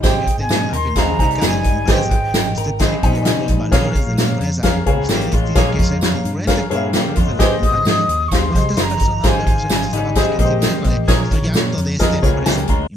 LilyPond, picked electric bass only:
\new Staff \with { instrumentName = "Picked electric bass" } { \clef bass \time 4/4 \key aes \major \tempo 4 = 130 aes,,8 r16 aes,,16 aes,8 ees,8 ees,8 c,8 ges,,8 g,,8 | aes,,4. aes,,4 bes,,8. r16 bes,,16 a,,16 | bes,,8 r16 bes,,16 bes,8 f,8 f,8 des,8 aes,,8 a,,8 | bes,,8 f,4 g,4 g,8. r16 f,16 g,,16 |
aes,,8 r16 aes,,16 aes,8 ees,8 ees,8 c,8 ges,,8 g,,8 | aes,,4. aes,,4 bes,,8. r16 bes,,16 a,,16 | bes,,8 r16 bes,,16 bes,8 f,8 f,8 des,8 des,8 d,8 | }